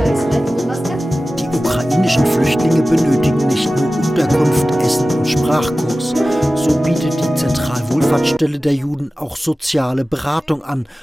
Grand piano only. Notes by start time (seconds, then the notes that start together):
0.02 B2 A#3 C#4
0.07 E4 G#4
1.64 D#5
1.91 F#5
2.07 E5
2.14 B2 A#3 D#4
2.19 F#4 G#4
4.27 B2 C#4 D#4
4.32 F#4 A#4
6.13 B3 D#4
6.17 E4 G4
6.26 G#4
8.00 C#3 B3 D#4 F4 A4
8.10 A#4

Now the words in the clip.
Die ukrainischen Flüchtlinge benötigen nicht nur Unterkunft, Essen und Sprachkurs. So bietet die Zentralwohlfahrtsstelle der Juden auch soziale Beratung an